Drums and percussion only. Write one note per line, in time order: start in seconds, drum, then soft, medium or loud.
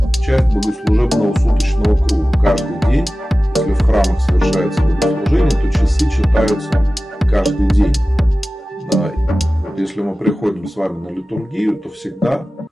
0.14 closed hi-hat medium
0.38 kick loud
0.63 closed hi-hat medium
0.87 kick loud
1.11 closed hi-hat medium
1.36 kick loud
1.60 closed hi-hat medium
1.85 kick loud
2.09 closed hi-hat medium
2.33 kick loud
2.58 closed hi-hat medium
2.82 kick loud
3.07 closed hi-hat medium
3.31 kick loud
3.55 closed hi-hat medium
3.80 kick loud
4.04 closed hi-hat medium
4.29 kick loud
4.53 closed hi-hat medium
4.77 kick loud
5.02 closed hi-hat medium
5.26 kick loud
5.51 closed hi-hat medium
5.75 kick loud
5.99 closed hi-hat medium
6.24 kick loud
6.48 closed hi-hat medium
6.72 kick loud
6.97 closed hi-hat medium
7.21 kick loud
7.46 closed hi-hat medium
7.70 kick loud
7.94 closed hi-hat medium
8.19 kick loud
8.43 closed hi-hat medium
8.92 closed hi-hat medium
9.41 closed hi-hat medium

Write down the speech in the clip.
часть богослужебного суточного круга. Каждый день, если в храмах совершается богослужение, то часы читаются каждый день вот если мы приходим с вами на литургию, то всегда,